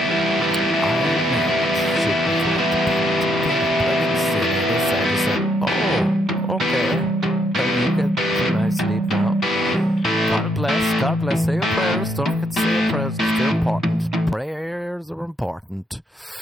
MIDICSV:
0, 0, Header, 1, 2, 480
1, 0, Start_track
1, 0, Key_signature, 1, "minor"
1, 0, Tempo, 617920
1, 77, Time_signature, 4, 2, 24, 8
1, 3918, Tempo, 626959
1, 11027, End_track
2, 0, Start_track
2, 0, Title_t, "Overdriven electric guitar"
2, 0, Program_c, 0, 29
2, 65, Note_on_c, 0, 52, 102
2, 76, Note_on_c, 0, 55, 104
2, 79, Note_on_c, 0, 59, 97
2, 84, Note_on_c, 0, 64, 111
2, 303, Note_off_c, 0, 52, 0
2, 311, Note_off_c, 0, 55, 0
2, 313, Note_on_c, 0, 52, 86
2, 317, Note_off_c, 0, 59, 0
2, 320, Note_on_c, 0, 55, 93
2, 322, Note_off_c, 0, 64, 0
2, 327, Note_on_c, 0, 59, 93
2, 331, Note_on_c, 0, 64, 91
2, 418, Note_off_c, 0, 64, 0
2, 428, Note_on_c, 0, 64, 81
2, 429, Note_off_c, 0, 59, 0
2, 436, Note_off_c, 0, 55, 0
2, 438, Note_on_c, 0, 59, 63
2, 445, Note_on_c, 0, 55, 65
2, 543, Note_off_c, 0, 52, 0
2, 553, Note_on_c, 0, 52, 85
2, 554, Note_off_c, 0, 55, 0
2, 560, Note_off_c, 0, 59, 0
2, 563, Note_on_c, 0, 55, 83
2, 564, Note_off_c, 0, 64, 0
2, 569, Note_on_c, 0, 59, 83
2, 573, Note_on_c, 0, 64, 99
2, 782, Note_off_c, 0, 52, 0
2, 791, Note_off_c, 0, 55, 0
2, 792, Note_on_c, 0, 52, 67
2, 797, Note_off_c, 0, 59, 0
2, 800, Note_on_c, 0, 55, 82
2, 803, Note_off_c, 0, 64, 0
2, 807, Note_on_c, 0, 59, 78
2, 813, Note_on_c, 0, 64, 83
2, 899, Note_off_c, 0, 64, 0
2, 908, Note_on_c, 0, 64, 70
2, 914, Note_off_c, 0, 59, 0
2, 922, Note_off_c, 0, 55, 0
2, 923, Note_on_c, 0, 59, 68
2, 931, Note_on_c, 0, 55, 50
2, 1141, Note_off_c, 0, 64, 0
2, 1150, Note_off_c, 0, 52, 0
2, 1151, Note_off_c, 0, 59, 0
2, 1151, Note_on_c, 0, 64, 90
2, 1158, Note_off_c, 0, 55, 0
2, 1160, Note_on_c, 0, 59, 67
2, 1168, Note_on_c, 0, 55, 62
2, 1265, Note_off_c, 0, 55, 0
2, 1268, Note_on_c, 0, 52, 78
2, 1271, Note_off_c, 0, 59, 0
2, 1275, Note_on_c, 0, 55, 79
2, 1277, Note_off_c, 0, 64, 0
2, 1280, Note_on_c, 0, 59, 103
2, 1286, Note_on_c, 0, 64, 86
2, 1507, Note_off_c, 0, 52, 0
2, 1511, Note_off_c, 0, 55, 0
2, 1516, Note_on_c, 0, 52, 91
2, 1518, Note_off_c, 0, 59, 0
2, 1521, Note_on_c, 0, 55, 106
2, 1523, Note_off_c, 0, 64, 0
2, 1528, Note_on_c, 0, 59, 111
2, 1532, Note_on_c, 0, 64, 111
2, 1618, Note_off_c, 0, 64, 0
2, 1627, Note_on_c, 0, 64, 78
2, 1631, Note_off_c, 0, 59, 0
2, 1637, Note_off_c, 0, 55, 0
2, 1640, Note_on_c, 0, 59, 70
2, 1647, Note_on_c, 0, 55, 64
2, 1742, Note_off_c, 0, 52, 0
2, 1751, Note_on_c, 0, 52, 92
2, 1753, Note_off_c, 0, 55, 0
2, 1755, Note_off_c, 0, 59, 0
2, 1761, Note_off_c, 0, 64, 0
2, 1762, Note_on_c, 0, 55, 79
2, 1765, Note_on_c, 0, 59, 84
2, 1770, Note_on_c, 0, 64, 80
2, 1867, Note_off_c, 0, 64, 0
2, 1876, Note_on_c, 0, 64, 82
2, 1878, Note_off_c, 0, 59, 0
2, 1887, Note_on_c, 0, 59, 70
2, 1888, Note_off_c, 0, 55, 0
2, 1897, Note_on_c, 0, 55, 62
2, 1975, Note_off_c, 0, 52, 0
2, 1978, Note_off_c, 0, 64, 0
2, 1983, Note_off_c, 0, 59, 0
2, 1988, Note_off_c, 0, 55, 0
2, 2001, Note_on_c, 0, 52, 99
2, 2007, Note_on_c, 0, 55, 101
2, 2012, Note_on_c, 0, 59, 85
2, 2017, Note_on_c, 0, 64, 93
2, 2701, Note_off_c, 0, 52, 0
2, 2704, Note_off_c, 0, 55, 0
2, 2704, Note_off_c, 0, 64, 0
2, 2706, Note_off_c, 0, 59, 0
2, 2713, Note_on_c, 0, 64, 86
2, 2721, Note_on_c, 0, 59, 66
2, 2728, Note_on_c, 0, 55, 68
2, 2732, Note_on_c, 0, 52, 53
2, 3420, Note_off_c, 0, 64, 0
2, 3424, Note_off_c, 0, 52, 0
2, 3424, Note_off_c, 0, 59, 0
2, 3428, Note_off_c, 0, 55, 0
2, 3433, Note_on_c, 0, 52, 66
2, 3443, Note_on_c, 0, 55, 78
2, 3445, Note_on_c, 0, 59, 76
2, 3454, Note_on_c, 0, 64, 85
2, 3902, Note_off_c, 0, 52, 0
2, 3907, Note_off_c, 0, 55, 0
2, 3908, Note_off_c, 0, 59, 0
2, 3912, Note_off_c, 0, 64, 0
2, 3913, Note_on_c, 0, 52, 70
2, 3918, Note_on_c, 0, 55, 74
2, 3920, Note_on_c, 0, 59, 87
2, 4139, Note_off_c, 0, 52, 0
2, 4141, Note_off_c, 0, 55, 0
2, 4142, Note_off_c, 0, 59, 0
2, 4155, Note_on_c, 0, 52, 53
2, 4160, Note_on_c, 0, 55, 62
2, 4370, Note_off_c, 0, 52, 0
2, 4372, Note_off_c, 0, 55, 0
2, 4398, Note_on_c, 0, 52, 72
2, 4398, Note_on_c, 0, 55, 76
2, 4403, Note_on_c, 0, 59, 80
2, 4620, Note_off_c, 0, 52, 0
2, 4620, Note_off_c, 0, 55, 0
2, 4623, Note_off_c, 0, 59, 0
2, 4634, Note_on_c, 0, 52, 53
2, 4637, Note_on_c, 0, 55, 57
2, 4849, Note_off_c, 0, 52, 0
2, 4850, Note_off_c, 0, 55, 0
2, 4873, Note_on_c, 0, 52, 60
2, 4875, Note_on_c, 0, 55, 64
2, 5088, Note_off_c, 0, 52, 0
2, 5089, Note_off_c, 0, 55, 0
2, 5115, Note_on_c, 0, 52, 80
2, 5119, Note_on_c, 0, 55, 77
2, 5122, Note_on_c, 0, 59, 90
2, 5338, Note_off_c, 0, 52, 0
2, 5340, Note_off_c, 0, 55, 0
2, 5342, Note_off_c, 0, 59, 0
2, 5357, Note_on_c, 0, 52, 63
2, 5357, Note_on_c, 0, 55, 71
2, 5570, Note_off_c, 0, 52, 0
2, 5570, Note_off_c, 0, 55, 0
2, 5594, Note_on_c, 0, 52, 62
2, 5596, Note_on_c, 0, 55, 66
2, 5808, Note_off_c, 0, 52, 0
2, 5809, Note_off_c, 0, 55, 0
2, 5841, Note_on_c, 0, 52, 70
2, 5841, Note_on_c, 0, 55, 83
2, 5846, Note_on_c, 0, 59, 95
2, 6061, Note_off_c, 0, 52, 0
2, 6061, Note_off_c, 0, 55, 0
2, 6064, Note_off_c, 0, 59, 0
2, 6078, Note_on_c, 0, 52, 63
2, 6080, Note_on_c, 0, 55, 63
2, 6290, Note_off_c, 0, 52, 0
2, 6291, Note_off_c, 0, 55, 0
2, 6312, Note_on_c, 0, 52, 59
2, 6317, Note_on_c, 0, 55, 66
2, 6321, Note_on_c, 0, 59, 76
2, 6537, Note_off_c, 0, 52, 0
2, 6539, Note_off_c, 0, 55, 0
2, 6541, Note_off_c, 0, 59, 0
2, 6550, Note_on_c, 0, 52, 57
2, 6552, Note_on_c, 0, 55, 62
2, 6766, Note_off_c, 0, 52, 0
2, 6767, Note_off_c, 0, 55, 0
2, 6787, Note_on_c, 0, 52, 62
2, 6790, Note_on_c, 0, 55, 64
2, 7005, Note_off_c, 0, 52, 0
2, 7006, Note_off_c, 0, 55, 0
2, 7028, Note_on_c, 0, 52, 67
2, 7031, Note_on_c, 0, 55, 80
2, 7245, Note_off_c, 0, 52, 0
2, 7247, Note_off_c, 0, 55, 0
2, 7270, Note_on_c, 0, 52, 84
2, 7274, Note_on_c, 0, 55, 84
2, 7276, Note_on_c, 0, 59, 94
2, 7496, Note_off_c, 0, 52, 0
2, 7498, Note_off_c, 0, 55, 0
2, 7499, Note_off_c, 0, 59, 0
2, 7510, Note_on_c, 0, 52, 57
2, 7515, Note_on_c, 0, 55, 59
2, 7727, Note_off_c, 0, 52, 0
2, 7729, Note_off_c, 0, 55, 0
2, 7747, Note_on_c, 0, 45, 75
2, 7750, Note_on_c, 0, 52, 81
2, 7752, Note_on_c, 0, 57, 93
2, 7975, Note_off_c, 0, 45, 0
2, 7977, Note_off_c, 0, 52, 0
2, 7978, Note_off_c, 0, 57, 0
2, 7997, Note_on_c, 0, 45, 65
2, 7999, Note_on_c, 0, 52, 69
2, 8211, Note_off_c, 0, 45, 0
2, 8212, Note_off_c, 0, 52, 0
2, 8234, Note_on_c, 0, 45, 78
2, 8239, Note_on_c, 0, 52, 77
2, 8242, Note_on_c, 0, 57, 75
2, 8459, Note_off_c, 0, 45, 0
2, 8462, Note_off_c, 0, 52, 0
2, 8463, Note_off_c, 0, 57, 0
2, 8475, Note_on_c, 0, 45, 52
2, 8480, Note_on_c, 0, 52, 61
2, 8690, Note_off_c, 0, 45, 0
2, 8693, Note_off_c, 0, 52, 0
2, 8711, Note_on_c, 0, 45, 55
2, 8716, Note_on_c, 0, 52, 63
2, 8929, Note_off_c, 0, 45, 0
2, 8931, Note_off_c, 0, 52, 0
2, 8953, Note_on_c, 0, 45, 83
2, 8958, Note_on_c, 0, 52, 83
2, 8961, Note_on_c, 0, 57, 93
2, 9180, Note_off_c, 0, 45, 0
2, 9182, Note_off_c, 0, 52, 0
2, 9184, Note_off_c, 0, 57, 0
2, 9191, Note_on_c, 0, 45, 68
2, 9197, Note_on_c, 0, 52, 65
2, 9409, Note_off_c, 0, 45, 0
2, 9412, Note_off_c, 0, 52, 0
2, 9439, Note_on_c, 0, 52, 69
2, 9440, Note_on_c, 0, 45, 59
2, 9654, Note_off_c, 0, 45, 0
2, 9654, Note_off_c, 0, 52, 0
2, 9674, Note_on_c, 0, 45, 77
2, 9678, Note_on_c, 0, 52, 73
2, 9685, Note_on_c, 0, 57, 85
2, 9901, Note_off_c, 0, 45, 0
2, 9903, Note_off_c, 0, 52, 0
2, 9906, Note_off_c, 0, 57, 0
2, 9925, Note_on_c, 0, 45, 59
2, 9928, Note_on_c, 0, 52, 68
2, 10137, Note_off_c, 0, 45, 0
2, 10138, Note_off_c, 0, 52, 0
2, 10157, Note_on_c, 0, 45, 68
2, 10161, Note_on_c, 0, 52, 74
2, 10164, Note_on_c, 0, 57, 82
2, 10382, Note_off_c, 0, 45, 0
2, 10385, Note_off_c, 0, 52, 0
2, 10386, Note_off_c, 0, 57, 0
2, 10395, Note_on_c, 0, 45, 54
2, 10400, Note_on_c, 0, 52, 59
2, 10612, Note_off_c, 0, 45, 0
2, 10614, Note_off_c, 0, 52, 0
2, 10648, Note_on_c, 0, 45, 51
2, 10649, Note_on_c, 0, 52, 61
2, 10858, Note_off_c, 0, 45, 0
2, 10858, Note_off_c, 0, 52, 0
2, 10879, Note_on_c, 0, 45, 58
2, 10885, Note_on_c, 0, 52, 72
2, 11027, Note_off_c, 0, 45, 0
2, 11027, Note_off_c, 0, 52, 0
2, 11027, End_track
0, 0, End_of_file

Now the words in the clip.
I meant, should we go to bed together? But I didn't say any of this. I just said, oh, okay. Well, you get some nice sleep now. God bless. God bless. Say your prayers. Don't forget to say your prayers because they're important. Prayers are important.